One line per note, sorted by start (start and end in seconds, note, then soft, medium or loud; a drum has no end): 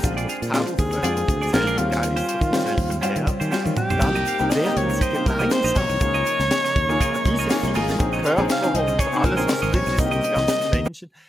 0.03 0.25 A#1 medium
0.03 0.36 G#3 medium
0.03 0.37 C4 medium
0.03 0.37 D4 medium
0.03 0.37 F4 medium
0.03 muted clean electric guitar stroke soft
0.03 kick loud
0.03 closed hi-hat medium
0.03 shaker medium
0.17 0.27 F4 medium
0.17 0.28 G#4 medium
0.17 0.29 D5 medium
0.17 closed hi-hat medium
0.17 shaker soft
0.28 0.44 F4 medium
0.28 0.41 G#4 medium
0.28 0.41 F5 medium
0.28 closed hi-hat medium
0.28 shaker soft
0.42 0.63 A#2 medium
0.42 muted clean electric guitar stroke soft
0.42 closed hi-hat soft
0.42 shaker soft
0.53 0.87 G#3 medium
0.53 0.87 C4 medium
0.53 0.87 D4 medium
0.53 0.65 F4 medium
0.53 0.87 F4 medium
0.53 muted clean electric guitar stroke soft
0.53 snare medium
0.53 shaker medium
0.67 muted clean electric guitar stroke soft
0.67 closed hi-hat soft
0.67 shaker soft
0.78 1.00 D#2 medium
0.78 1.55 G#4 loud
0.78 kick medium
0.78 closed hi-hat medium
0.78 shaker soft
0.91 muted clean electric guitar stroke soft
0.91 closed hi-hat medium
0.91 shaker soft
1.02 1.24 F2 medium
1.02 1.36 G#3 medium
1.02 1.36 C4 medium
1.02 1.36 D4 medium
1.02 1.22 F4 medium
1.02 1.37 F4 medium
1.02 1.16 G#4 medium
1.02 1.16 D5 medium
1.02 closed hi-hat loud
1.02 shaker medium
1.17 muted clean electric guitar stroke soft
1.17 closed hi-hat medium
1.17 shaker soft
1.28 1.49 D2 medium
1.28 muted clean electric guitar stroke soft
1.28 kick medium
1.28 closed hi-hat medium
1.28 shaker soft
1.41 1.52 F4 soft
1.41 1.52 G#4 soft
1.41 1.52 D5 medium
1.41 closed hi-hat soft
1.41 shaker soft
1.52 1.75 A#1 loud
1.52 1.78 G#3 medium
1.52 1.76 C4 medium
1.52 1.78 D4 medium
1.52 1.77 F4 medium
1.52 1.80 A#4 loud
1.52 muted clean electric guitar stroke soft
1.52 snare loud
1.52 shaker medium
1.67 1.78 F4 medium
1.67 1.79 G#4 medium
1.67 1.79 D5 medium
1.67 closed hi-hat soft
1.67 shaker medium
1.78 2.21 D#2 medium
1.78 2.38 G3 medium
1.78 2.38 C4 medium
1.78 2.39 C#4 medium
1.78 3.52 F4 loud
1.78 2.39 F4 medium
1.78 muted clean electric guitar stroke soft
1.78 closed hi-hat medium
1.78 shaker soft
1.91 muted clean electric guitar stroke soft
1.91 snare soft
1.91 closed hi-hat soft
1.91 shaker soft
2.03 muted clean electric guitar stroke soft
2.03 closed hi-hat medium
2.03 shaker medium
2.16 2.27 C#4 medium
2.16 2.27 G4 medium
2.16 2.27 C5 medium
2.16 closed hi-hat soft
2.16 shaker soft
2.28 2.43 C#4 medium
2.28 2.41 G4 medium
2.28 2.40 C5 medium
2.28 closed hi-hat medium
2.28 shaker soft
2.41 2.62 D#3 medium
2.41 muted clean electric guitar stroke soft
2.41 kick medium
2.41 closed hi-hat soft
2.41 shaker soft
2.52 2.86 G3 medium
2.52 2.86 C4 medium
2.52 2.86 C#4 medium
2.52 2.87 F4 medium
2.52 muted clean electric guitar stroke soft
2.52 snare loud
2.52 shaker medium
2.66 muted clean electric guitar stroke soft
2.66 snare soft
2.66 closed hi-hat soft
2.66 shaker soft
2.78 2.99 D#2 medium
2.78 kick medium
2.78 open hi-hat medium
2.78 shaker soft
2.90 muted clean electric guitar stroke soft
2.90 closed hi-hat medium
2.90 shaker soft
3.01 3.36 G3 medium
3.01 3.36 C4 medium
3.01 3.21 C#4 medium
3.01 3.36 C#4 medium
3.01 3.36 F4 loud
3.01 3.15 G4 medium
3.01 3.14 C5 medium
3.01 closed hi-hat medium
3.01 shaker medium
3.15 3.26 D#3 medium
3.15 muted clean electric guitar stroke soft
3.15 closed hi-hat medium
3.15 shaker soft
3.27 muted clean electric guitar stroke soft
3.27 kick medium
3.27 closed hi-hat medium
3.27 shaker soft
3.40 3.51 D#3 medium
3.40 3.50 C#4 soft
3.40 3.51 G4 soft
3.40 3.51 C5 medium
3.40 closed hi-hat medium
3.40 shaker soft
3.51 3.85 G3 medium
3.51 3.85 C4 medium
3.51 3.85 C#4 medium
3.51 3.71 C#4 medium
3.51 3.85 F4 medium
3.51 3.65 G4 medium
3.51 3.64 C5 medium
3.51 snare soft
3.51 shaker medium
3.65 3.76 D#3 loud
3.65 muted clean electric guitar stroke soft
3.65 high tom medium
3.65 shaker medium
3.77 4.53 G4 loud
3.77 muted clean electric guitar stroke soft
3.77 mid tom medium
3.77 shaker soft
3.90 4.00 B1 medium
3.90 4.02 C#4 soft
3.90 4.01 G4 medium
3.90 4.02 C5 medium
3.90 floor tom medium
3.90 shaker soft
4.00 4.23 C2 loud
4.00 5.99 C3 medium
4.00 5.99 G3 medium
4.00 4.26 A#3 medium
4.00 5.99 A#3 medium
4.00 4.26 C4 medium
4.00 4.26 D#4 medium
4.00 10.89 D#4 medium
4.00 4.26 G4 medium
4.00 muted clean electric guitar stroke soft
4.00 kick loud
4.00 crash medium
4.00 shaker medium
4.15 4.26 G4 medium
4.15 4.26 A#4 medium
4.15 4.28 D#5 medium
4.15 shaker soft
4.25 4.42 G4 medium
4.25 4.40 A#4 medium
4.25 4.40 F5 medium
4.25 closed hi-hat medium
4.25 shaker soft
4.39 4.50 C2 medium
4.39 4.55 A#3 medium
4.39 4.56 C4 medium
4.39 4.56 D#4 medium
4.39 4.56 G4 medium
4.39 shaker soft
4.51 4.78 D#5 medium
4.51 muted clean electric guitar stroke soft
4.51 snare loud
4.51 closed hi-hat medium
4.51 shaker medium
4.65 4.97 A#3 medium
4.65 4.97 C4 medium
4.65 4.97 D#4 medium
4.65 4.98 G4 loud
4.65 muted clean electric guitar stroke soft
4.65 snare soft
4.65 shaker soft
4.77 4.98 C#2 medium
4.77 5.04 C#5 medium
4.77 closed hi-hat medium
4.89 muted clean electric guitar stroke soft
4.89 shaker soft
5.01 5.20 G4 medium
5.01 5.14 A#4 medium
5.01 5.29 C5 medium
5.01 5.14 D#5 medium
5.01 kick loud
5.01 closed hi-hat loud
5.01 shaker medium
5.14 5.30 A#3 medium
5.14 5.31 C4 medium
5.14 5.31 D#4 medium
5.14 5.31 G4 medium
5.14 muted clean electric guitar stroke soft
5.14 shaker medium
5.26 5.47 C2 medium
5.26 5.54 A#4 loud
5.26 muted clean electric guitar stroke soft
5.26 kick loud
5.26 closed hi-hat medium
5.26 shaker soft
5.39 5.80 A#3 medium
5.39 5.80 C4 medium
5.39 5.80 D#4 medium
5.39 5.50 G4 soft
5.39 5.80 G4 medium
5.39 5.50 A#4 medium
5.39 5.50 D#5 medium
5.39 shaker soft
5.50 5.79 C5 loud
5.50 muted clean electric guitar stroke soft
5.50 snare loud
5.50 closed hi-hat medium
5.50 shaker medium
5.64 5.74 A#1 medium
5.64 5.75 G4 medium
5.64 5.75 A#4 medium
5.64 5.75 D#5 medium
5.64 shaker medium
5.75 5.88 B1 medium
5.75 7.76 C#5 loud
5.75 muted clean electric guitar stroke soft
5.75 kick medium
5.75 open hi-hat medium
5.75 shaker soft
5.89 5.99 C2 medium
5.89 muted clean electric guitar stroke medium
5.89 shaker soft
6.00 6.22 C#2 loud
6.00 7.98 C#3 medium
6.00 7.98 F3 medium
6.00 6.58 A#3 medium
6.00 7.98 A#3 medium
6.00 6.58 D#4 medium
6.00 6.58 F4 medium
6.00 6.59 G#4 medium
6.00 muted clean electric guitar stroke soft
6.00 kick loud
6.00 closed hi-hat medium
6.00 shaker medium
6.14 6.25 F4 medium
6.14 6.25 A#4 medium
6.14 6.26 D#5 medium
6.14 shaker soft
6.25 6.41 F4 medium
6.25 6.39 A#4 medium
6.25 6.39 D#5 medium
6.25 closed hi-hat medium
6.25 shaker soft
6.39 6.49 C#2 medium
6.39 muted clean electric guitar stroke soft
6.39 snare soft
6.39 shaker soft
6.51 muted clean electric guitar stroke soft
6.51 snare loud
6.51 closed hi-hat medium
6.51 shaker medium
6.64 muted clean electric guitar stroke soft
6.64 snare soft
6.64 shaker soft
6.76 6.97 D#2 medium
6.76 kick loud
6.76 closed hi-hat medium
6.88 7.29 A#3 medium
6.88 7.29 D#4 medium
6.88 7.29 F4 medium
6.88 7.29 G#4 medium
6.88 muted clean electric guitar stroke soft
6.88 shaker medium
7.00 7.19 F4 medium
7.00 7.14 A#4 medium
7.00 7.13 D#5 loud
7.00 kick medium
7.00 closed hi-hat loud
7.00 shaker medium
7.14 muted clean electric guitar stroke soft
7.14 shaker medium
7.25 7.46 C#2 medium
7.25 muted clean electric guitar stroke soft
7.25 kick loud
7.25 closed hi-hat medium
7.25 shaker soft
7.39 7.53 F4 medium
7.39 7.53 A#4 medium
7.39 7.52 D#5 medium
7.39 shaker soft
7.49 7.67 A#3 medium
7.49 7.67 D#4 medium
7.49 7.67 F4 medium
7.49 7.67 G#4 medium
7.49 snare loud
7.49 closed hi-hat medium
7.49 shaker medium
7.63 7.73 C2 medium
7.63 muted clean electric guitar stroke medium
7.63 shaker medium
7.74 7.86 G#1 medium
7.74 7.91 A#3 medium
7.74 7.92 D#4 medium
7.74 7.94 F4 medium
7.74 7.92 F4 medium
7.74 7.92 G#4 medium
7.74 8.20 G#4 medium
7.74 7.88 A#4 medium
7.74 7.87 D#5 medium
7.74 open hi-hat medium
7.74 shaker medium
7.88 7.98 A1 medium
7.88 muted clean electric guitar stroke soft
7.88 snare soft
7.88 shaker soft
7.99 8.21 A#1 loud
7.99 9.96 C#3 medium
7.99 9.96 G#3 medium
7.99 8.24 C4 medium
7.99 8.24 C#4 medium
7.99 8.24 D#4 medium
7.99 8.24 G#4 medium
7.99 9.96 C5 medium
7.99 muted clean electric guitar stroke soft
7.99 kick loud
7.99 closed hi-hat medium
7.99 shaker medium
8.13 8.23 G#4 medium
8.13 8.23 C#5 medium
8.13 8.25 D#5 medium
8.13 shaker soft
8.23 8.40 G#4 medium
8.23 8.38 C#5 medium
8.23 8.38 F5 medium
8.23 closed hi-hat medium
8.23 shaker soft
8.37 8.48 A#1 loud
8.37 8.53 C4 medium
8.37 8.53 C#4 medium
8.37 8.53 D#4 medium
8.37 8.54 G#4 loud
8.37 muted clean electric guitar stroke soft
8.37 shaker soft
8.49 8.77 F5 loud
8.49 muted clean electric guitar stroke soft
8.49 snare loud
8.49 closed hi-hat medium
8.49 shaker medium
8.62 8.94 C4 medium
8.62 8.94 C#4 medium
8.62 8.95 D#4 medium
8.62 8.95 G#4 medium
8.62 muted clean electric guitar stroke soft
8.62 shaker soft
8.74 8.95 C2 loud
8.74 9.01 D#5 loud
8.74 closed hi-hat medium
8.88 muted clean electric guitar stroke medium
8.88 shaker medium
8.99 9.18 G#4 medium
8.99 9.12 C#5 medium
8.99 9.27 C#5 medium
8.99 9.11 D#5 medium
8.99 kick loud
8.99 closed hi-hat loud
8.99 shaker medium
9.12 9.28 C4 medium
9.12 9.28 C#4 medium
9.12 9.28 D#4 medium
9.12 9.28 G#4 medium
9.12 muted clean electric guitar stroke soft
9.12 shaker medium
9.23 9.45 A#1 medium
9.23 9.76 A#4 medium
9.23 muted clean electric guitar stroke soft
9.23 kick medium
9.23 closed hi-hat medium
9.23 shaker soft
9.37 9.77 C4 medium
9.37 9.77 C#4 medium
9.37 9.77 D#4 medium
9.37 9.78 G#4 medium
9.37 9.48 G#4 medium
9.37 9.48 C#5 medium
9.37 9.48 D#5 medium
9.37 shaker medium
9.48 muted clean electric guitar stroke soft
9.48 snare loud
9.48 closed hi-hat medium
9.48 shaker medium
9.62 9.72 G#1 loud
9.62 9.72 G#4 medium
9.62 9.73 C#5 medium
9.62 9.73 D#5 medium
9.62 shaker medium
9.72 9.85 A#1 medium
9.72 10.01 C#5 loud
9.72 kick medium
9.72 open hi-hat medium
9.72 shaker medium
9.86 9.98 B1 medium
9.86 muted clean electric guitar stroke soft
9.86 snare soft
9.86 shaker soft
9.97 10.19 C2 loud
9.97 10.89 C3 medium
9.97 10.89 G3 medium
9.97 10.56 A#3 medium
9.97 10.89 A#3 medium
9.97 10.56 C4 medium
9.97 10.56 D#4 medium
9.97 10.05 F#4 medium
9.97 10.89 D#5 loud
9.97 muted clean electric guitar stroke soft
9.97 kick loud
9.97 closed hi-hat medium
9.97 shaker medium
10.06 10.59 G4 medium
10.11 10.22 G4 medium
10.11 10.23 A#4 medium
10.11 10.23 D#5 loud
10.11 shaker medium
10.22 10.38 G4 medium
10.22 10.36 A#4 medium
10.22 10.36 D#5 medium
10.22 closed hi-hat medium
10.22 shaker medium
10.35 10.46 C2 medium
10.35 muted clean electric guitar stroke soft
10.35 snare soft
10.35 shaker soft
10.48 muted clean electric guitar stroke soft
10.48 snare loud
10.48 closed hi-hat medium
10.48 shaker medium
10.61 muted clean electric guitar stroke soft
10.61 snare soft
10.61 shaker medium
10.73 10.89 D#2 medium
10.73 kick loud
10.73 closed hi-hat medium
10.85 10.89 A#3 medium
10.85 shaker medium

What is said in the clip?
sie durch Taufe, durch denselben Geist, durch denselben Herr, dann werden sie gemeinsam diese vielen Körper und alles, was drin ist und die ganzen Menschen